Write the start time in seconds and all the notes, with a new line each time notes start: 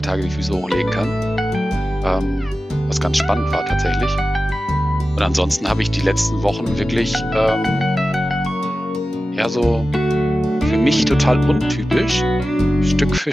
Already playing: D2 D3 A3 F#4
0.04 D4
0.22 F#3
0.53 A4
0.72 A1 A2 A3 B4
0.87 D5
1.03 A4 E5
1.22 E3
1.38 F#5
1.52 F#3 G5
1.71 G1 G2 G3 B3 D4 G4
2.02 D4
2.21 G3
2.51 G4
2.70 D2 D3 B3
3.02 G4
3.20 G3 F#5
3.37 D5
3.50 D4 F#5
3.69 G1 G2 G5
3.86 F#5
4.00 D4 D5
4.18 G3 F#5
4.35 G5
4.49 G4 B5
4.68 D2 D3 B3
5.00 G4
5.18 F#2
5.50 G2
5.67 A1 A2 E3 C#4 E4 A4
6.00 E4
6.17 E3
6.48 A4
6.66 E1 A2 C#4
6.98 A4
7.15 E3 F#5
7.32 E5
7.47 E4 F#5
7.64 F#1 F#2 F#3 A#3 C#4 A#4 F#5
7.81 F#5
7.97 C#4 E5
8.14 F#3 F#5
8.31 F#5
8.44 A#4 C#6
8.63 C#3 A#3
8.95 A#4
9.13 B2
9.44 C#3
9.62 D2 D3 D4
9.93 A3 D4 F#4
10.11 F#3
10.43 D4
10.61 D2 A2 A3 E4
10.94 D4
11.10 C#2 D3 F#3 D4
11.42 C#3
11.60 B1 B2 F#3 D4
11.91 G3 D4 E4
12.10 F#3 B3 F#4
12.40 F#3 D4
12.59 F#1 F#2 B3
12.91 D4
13.04 C#4
13.09 F#3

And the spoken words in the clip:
Tage die Füße hochlegen kann. Ähm, was ganz spannend war tatsächlich. Und ansonsten habe ich die letzten Wochen wirklich ähm, ja so für mich total untypisch Stück für